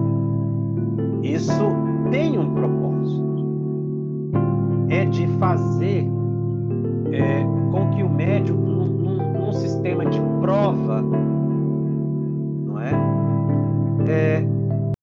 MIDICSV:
0, 0, Header, 1, 2, 480
1, 0, Start_track
1, 0, Tempo, 714286
1, 999, Time_signature, 4, 2, 24, 8
1, 10042, End_track
2, 0, Start_track
2, 0, Title_t, "Tine electric piano"
2, 0, Program_c, 0, 4
2, 0, Control_c, 0, 64, 127
2, 0, Note_on_c, 0, 45, 73
2, 0, Note_on_c, 0, 50, 65
2, 0, Note_on_c, 0, 55, 69
2, 0, Note_on_c, 0, 60, 66
2, 0, Note_on_c, 0, 64, 78
2, 518, Note_off_c, 0, 60, 0
2, 518, Note_on_c, 0, 65, 56
2, 520, Note_off_c, 0, 64, 0
2, 524, Note_on_c, 0, 57, 50
2, 650, Note_off_c, 0, 65, 0
2, 653, Note_off_c, 0, 57, 0
2, 662, Note_on_c, 0, 69, 69
2, 664, Note_off_c, 0, 45, 0
2, 666, Note_on_c, 0, 60, 62
2, 667, Note_off_c, 0, 50, 0
2, 668, Note_off_c, 0, 55, 0
2, 756, Note_off_c, 0, 69, 0
2, 758, Note_off_c, 0, 60, 0
2, 759, Note_on_c, 0, 67, 60
2, 890, Note_off_c, 0, 67, 0
2, 898, Note_on_c, 0, 65, 60
2, 904, Note_on_c, 0, 57, 49
2, 992, Note_off_c, 0, 57, 0
2, 994, Note_on_c, 0, 50, 89
2, 997, Note_on_c, 0, 54, 91
2, 1000, Note_on_c, 0, 57, 85
2, 1004, Note_on_c, 0, 60, 90
2, 1007, Control_c, 0, 64, 0
2, 1008, Note_on_c, 0, 64, 109
2, 1121, Control_c, 0, 64, 127
2, 1126, Note_off_c, 0, 65, 0
2, 1330, Note_off_c, 0, 50, 0
2, 1331, Note_off_c, 0, 54, 0
2, 1333, Note_off_c, 0, 57, 0
2, 1335, Note_off_c, 0, 60, 0
2, 1337, Note_off_c, 0, 64, 0
2, 1374, Note_on_c, 0, 50, 69
2, 1378, Note_on_c, 0, 54, 66
2, 1380, Note_on_c, 0, 57, 64
2, 1383, Note_on_c, 0, 60, 64
2, 1389, Note_on_c, 0, 66, 74
2, 1684, Note_off_c, 0, 50, 0
2, 1686, Note_off_c, 0, 54, 0
2, 1687, Note_off_c, 0, 57, 0
2, 1688, Note_off_c, 0, 60, 0
2, 1691, Note_off_c, 0, 66, 0
2, 1713, Note_on_c, 0, 50, 69
2, 1719, Note_on_c, 0, 54, 62
2, 1720, Note_on_c, 0, 57, 65
2, 1724, Note_on_c, 0, 60, 67
2, 1726, Note_on_c, 0, 66, 78
2, 2588, Note_off_c, 0, 50, 0
2, 2590, Note_off_c, 0, 54, 0
2, 2591, Note_off_c, 0, 57, 0
2, 2593, Note_off_c, 0, 60, 0
2, 2594, Note_off_c, 0, 66, 0
2, 2912, Note_on_c, 0, 45, 99
2, 2918, Note_on_c, 0, 50, 89
2, 2920, Note_on_c, 0, 55, 92
2, 2923, Note_on_c, 0, 60, 86
2, 2927, Note_on_c, 0, 65, 106
2, 2928, Control_c, 0, 64, 0
2, 3051, Control_c, 0, 64, 127
2, 3248, Note_off_c, 0, 45, 0
2, 3252, Note_off_c, 0, 50, 0
2, 3253, Note_off_c, 0, 55, 0
2, 3254, Note_off_c, 0, 60, 0
2, 3256, Note_off_c, 0, 65, 0
2, 3295, Note_on_c, 0, 45, 69
2, 3297, Note_on_c, 0, 50, 69
2, 3301, Note_on_c, 0, 55, 64
2, 3304, Note_on_c, 0, 60, 60
2, 3307, Note_on_c, 0, 65, 79
2, 3604, Note_off_c, 0, 45, 0
2, 3605, Note_off_c, 0, 50, 0
2, 3607, Note_off_c, 0, 55, 0
2, 3609, Note_off_c, 0, 60, 0
2, 3610, Note_off_c, 0, 65, 0
2, 3634, Note_on_c, 0, 45, 74
2, 3638, Note_on_c, 0, 50, 63
2, 3642, Note_on_c, 0, 55, 72
2, 3645, Note_on_c, 0, 60, 64
2, 3649, Note_on_c, 0, 65, 87
2, 4362, Note_off_c, 0, 60, 0
2, 4364, Note_off_c, 0, 65, 0
2, 4506, Note_on_c, 0, 67, 64
2, 4508, Note_off_c, 0, 45, 0
2, 4509, Note_on_c, 0, 58, 52
2, 4510, Note_off_c, 0, 50, 0
2, 4512, Note_off_c, 0, 55, 0
2, 4598, Note_off_c, 0, 67, 0
2, 4600, Note_off_c, 0, 58, 0
2, 4600, Note_on_c, 0, 69, 60
2, 4603, Note_on_c, 0, 60, 51
2, 4731, Note_off_c, 0, 69, 0
2, 4733, Note_off_c, 0, 60, 0
2, 4743, Note_on_c, 0, 70, 62
2, 4745, Note_on_c, 0, 62, 54
2, 4833, Note_on_c, 0, 45, 94
2, 4838, Note_on_c, 0, 50, 92
2, 4842, Note_on_c, 0, 55, 81
2, 4845, Note_on_c, 0, 60, 91
2, 4847, Control_c, 0, 64, 0
2, 4849, Note_on_c, 0, 64, 102
2, 4967, Control_c, 0, 64, 127
2, 4968, Note_off_c, 0, 70, 0
2, 4970, Note_off_c, 0, 62, 0
2, 5169, Note_off_c, 0, 45, 0
2, 5172, Note_off_c, 0, 50, 0
2, 5174, Note_off_c, 0, 55, 0
2, 5175, Note_off_c, 0, 60, 0
2, 5177, Note_off_c, 0, 64, 0
2, 5207, Note_on_c, 0, 45, 70
2, 5210, Note_on_c, 0, 50, 61
2, 5212, Note_on_c, 0, 55, 63
2, 5217, Note_on_c, 0, 60, 67
2, 5221, Note_on_c, 0, 64, 77
2, 5520, Note_off_c, 0, 45, 0
2, 5522, Note_off_c, 0, 50, 0
2, 5523, Note_off_c, 0, 55, 0
2, 5525, Note_off_c, 0, 60, 0
2, 5527, Note_off_c, 0, 64, 0
2, 5554, Note_on_c, 0, 45, 71
2, 5557, Note_on_c, 0, 50, 61
2, 5560, Note_on_c, 0, 55, 67
2, 5565, Note_on_c, 0, 60, 69
2, 5567, Note_on_c, 0, 66, 67
2, 5611, Note_on_c, 0, 67, 84
2, 5613, Note_off_c, 0, 66, 0
2, 6065, Note_off_c, 0, 67, 0
2, 6179, Note_on_c, 0, 79, 60
2, 6184, Note_on_c, 0, 70, 52
2, 6274, Note_off_c, 0, 79, 0
2, 6277, Note_off_c, 0, 70, 0
2, 6280, Note_on_c, 0, 76, 61
2, 6284, Note_on_c, 0, 67, 55
2, 6411, Note_off_c, 0, 76, 0
2, 6413, Note_off_c, 0, 67, 0
2, 6417, Note_on_c, 0, 72, 69
2, 6422, Note_on_c, 0, 64, 57
2, 6428, Note_off_c, 0, 45, 0
2, 6429, Note_off_c, 0, 50, 0
2, 6431, Note_off_c, 0, 55, 0
2, 6433, Note_off_c, 0, 60, 0
2, 6645, Note_off_c, 0, 72, 0
2, 6648, Note_off_c, 0, 64, 0
2, 6661, Note_on_c, 0, 70, 63
2, 6664, Note_on_c, 0, 62, 51
2, 6752, Note_on_c, 0, 50, 105
2, 6756, Note_on_c, 0, 54, 97
2, 6759, Note_on_c, 0, 57, 96
2, 6762, Note_on_c, 0, 60, 95
2, 6766, Control_c, 0, 64, 0
2, 6766, Note_on_c, 0, 64, 101
2, 6864, Control_c, 0, 64, 127
2, 6888, Note_off_c, 0, 70, 0
2, 6889, Note_off_c, 0, 62, 0
2, 7089, Note_off_c, 0, 50, 0
2, 7090, Note_off_c, 0, 54, 0
2, 7092, Note_off_c, 0, 57, 0
2, 7094, Note_off_c, 0, 60, 0
2, 7096, Note_off_c, 0, 64, 0
2, 7133, Note_on_c, 0, 50, 73
2, 7135, Note_on_c, 0, 54, 63
2, 7139, Note_on_c, 0, 57, 68
2, 7143, Note_on_c, 0, 60, 66
2, 7146, Note_on_c, 0, 66, 79
2, 7443, Note_off_c, 0, 50, 0
2, 7444, Note_off_c, 0, 54, 0
2, 7446, Note_off_c, 0, 57, 0
2, 7448, Note_off_c, 0, 60, 0
2, 7450, Note_off_c, 0, 66, 0
2, 7470, Note_on_c, 0, 50, 73
2, 7473, Note_on_c, 0, 54, 71
2, 7476, Note_on_c, 0, 57, 69
2, 7480, Note_on_c, 0, 60, 62
2, 7484, Note_on_c, 0, 64, 80
2, 8346, Note_off_c, 0, 50, 0
2, 8348, Note_off_c, 0, 54, 0
2, 8349, Note_off_c, 0, 57, 0
2, 8351, Note_off_c, 0, 60, 0
2, 8353, Note_off_c, 0, 64, 0
2, 8675, Note_on_c, 0, 45, 102
2, 8678, Note_on_c, 0, 50, 99
2, 8682, Note_on_c, 0, 55, 99
2, 8685, Note_on_c, 0, 60, 93
2, 8687, Control_c, 0, 64, 0
2, 8690, Note_on_c, 0, 64, 110
2, 8787, Control_c, 0, 64, 127
2, 9010, Note_off_c, 0, 45, 0
2, 9012, Note_off_c, 0, 50, 0
2, 9014, Note_off_c, 0, 55, 0
2, 9015, Note_off_c, 0, 60, 0
2, 9018, Note_off_c, 0, 64, 0
2, 9056, Note_on_c, 0, 45, 77
2, 9060, Note_on_c, 0, 50, 62
2, 9064, Note_on_c, 0, 55, 62
2, 9068, Note_on_c, 0, 60, 69
2, 9071, Note_on_c, 0, 62, 71
2, 9365, Note_off_c, 0, 45, 0
2, 9367, Note_off_c, 0, 50, 0
2, 9369, Note_off_c, 0, 55, 0
2, 9371, Note_off_c, 0, 60, 0
2, 9372, Note_off_c, 0, 62, 0
2, 9397, Note_on_c, 0, 45, 80
2, 9399, Note_on_c, 0, 50, 69
2, 9402, Note_on_c, 0, 55, 66
2, 9407, Note_on_c, 0, 60, 65
2, 9411, Note_on_c, 0, 67, 81
2, 9882, Note_on_c, 0, 76, 61
2, 10042, Note_off_c, 0, 45, 0
2, 10042, Note_off_c, 0, 50, 0
2, 10042, Note_off_c, 0, 55, 0
2, 10042, Note_off_c, 0, 60, 0
2, 10042, Note_off_c, 0, 67, 0
2, 10042, Note_off_c, 0, 76, 0
2, 10042, End_track
0, 0, End_of_file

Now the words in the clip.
Isso tem um propósito é de fazer é, com que o médio, num, num, num, sistema de prova, não é? é?